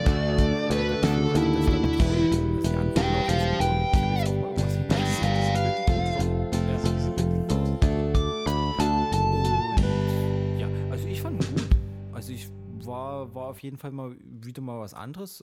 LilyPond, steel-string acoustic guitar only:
\new Staff \with { instrumentName = "Steel-string acoustic guitar" } { \time 6/8 \key g \major \tempo 4. = 62 <d a d' fis' a'>4 <a d' fis' a'>8 <d a d' fis' a'>4 <d' fis' a'>8 | <e g e' g' b'>4 <g e' g' b'>8 <e g g'>4 <e' g' b'>8 | <g d' g' b'>4 <g d' g' b'>8 <g d' g' b'>4 <d' g' b'>8 | <f a c' f' a'>4 <a c' f' a'>8 <f a c' f' a'>4 <c' f' a'>8 |
<d a d' fis' a'>4 <a d' fis' a'>8 <d a d' fis' a'>4 <d' fis' a'>8 | <g d' g' b'>2.~ | <g d' g' b'>2. | }